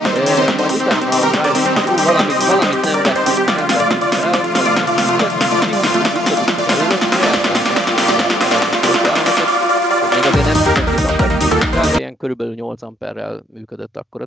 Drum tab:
CC |----------------|----------------|----------------|----------------|
HH |xxoxxxoxxxoxxxox|xxoxxoo-xxoxxxox|xxoxxxo-xxoxxxox|xxoxxooxxxoxxxox|
CP |----------------|----------------|----------------|----------------|
SD |o---o---o---o---|o---o---o---o---|o-o-o-o-o-o-o-o-|o-o-o-o-o-o-o-o-|
BD |o---o-o-o---o---|o---o---o-o-o---|o---o-o-o---o---|o---o---o-o-o---|

CC |----------------|----------------|x---------------|
HH |xxoxxxoxxxo-xxox|xxo-xoo---------|xxoxxxoxxxoxxxox|
CP |----------------|----------------|----x-------x---|
SD |oooooooooooooooo|oooooooo------oo|----------------|
BD |o---o-o-o---o---|o---o-----------|o---o-o-o---o---|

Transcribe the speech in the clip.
Majd utána rájöttünk, hogy ó, valamit, valamit nem, vettünk, nem vettünk fel, valamelyik snittet, és akkor kihúztuk, visszadugtuk előre, és akkor elfelejtettük újra levenni a töltőáramot. Tehát még azért nem 12 ampert küldtünk rá, de ilyen körülbelül 8 amperrel működött akkor a